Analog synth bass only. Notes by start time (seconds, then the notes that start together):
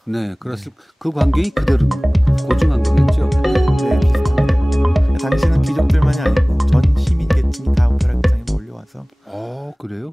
1.33 C#2
1.57 G#1
1.80 C#2
2.04 C#2
2.27 C#2
2.51 B1
2.74 C#2
2.97 E2
3.21 C#2
3.44 G#1
3.68 C#2
3.91 C#2
4.15 C#2
4.38 B1
4.62 C#2
4.85 E2
5.08 C#2
5.32 G#1
5.55 C#2
5.79 C#2
6.02 C#2
6.26 B1
6.49 C#2
6.72 E2
6.96 C#2
7.19 G#1
7.43 C#2
7.66 C#2
7.90 C#2
8.13 B1
8.48 G#1